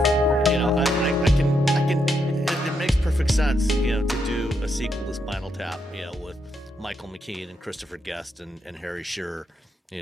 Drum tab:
HH |x---x---x---x---x---x---x---x---|x---x---x---x---x---x---x---x---|x---x---x---x---x---x---x---x---|
CP |--------x---------------x-------|--------x---------------x-------|--------x-----------------------|
SD |--------------------------------|--------------------------------|----------------------r-oooooooo|
BD |------------o---------------o---|o-----------o-------o-------o---|------------o-------------------|